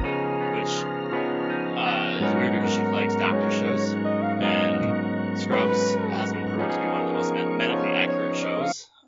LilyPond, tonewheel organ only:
\new Staff \with { instrumentName = "Tonewheel organ" } { \time 6/8 \key gis \dorian \tempo 4. = 55 << { <cis'' eis'' eis'''>2. | <gis b fis'' cis'''>2.~ | <gis b fis'' cis'''>2. | <b dis'' cis'''>2. | } \\ { ais''2. | ais''2. | ais''2. | eis''2. | } >> }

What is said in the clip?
Which uh, is weird because she likes doctor shows, and Mhm. Scrubs has been proven to be one of the most med- medically accurate shows,